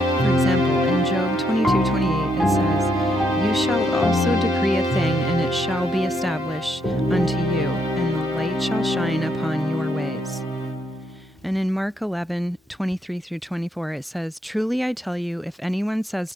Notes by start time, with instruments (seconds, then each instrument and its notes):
Already playing: felt piano F2 F5, viola section C4 F4, cello section D4, violin section G4 C5
0.17 felt piano C3, cello section C4
0.55 cello section F4
0.92 cello section D4
1.27 cello section D#4
1.64 felt piano C2 C6, viola section C4 D#4, violin section G4 C5
2.40 felt piano G2 G#5, cello section F4
3.19 cello section D#4, felt piano G5
4.01 felt piano F2 F5, cello section D4, viola section F4
4.45 cello section C4
4.90 felt piano C3
5.83 cello section F4
6.83 felt piano C2 C5, cello section C3, viola section G3 C4, violin section D#4 G4
6.91 felt piano C3
6.98 felt piano D#4
7.05 felt piano G4
7.12 felt piano C5
7.19 felt piano G5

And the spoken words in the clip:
For example, in Job 22:28 it says, "You shall also decree a thing and it shall be established unto you, and the light shall shine upon your ways." And in Mark 11:23 through 24 it says, "Truly I tell you, if anyone says